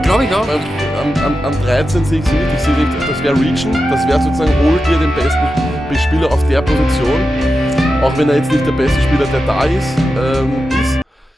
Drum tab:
HH |xxxxxx|xxxxxx|xxxxxx|xxxxxx|
SD |---o--|---o--|---o--|---o--|
BD |o-----|o-----|o-----|o-----|

HH |xxxxxx|
SD |---o--|
BD |o-----|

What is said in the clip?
Glaub ich auch. Bei, am, am, am 13 sehe ich sie nicht. Ich sehe sie nicht. Das wäre Reachen. Das wäre sozusagen, hol dir den besten Spieler auf der Position. Auch wenn er jetzt nicht der beste Spieler, der da ist, ähm, ist.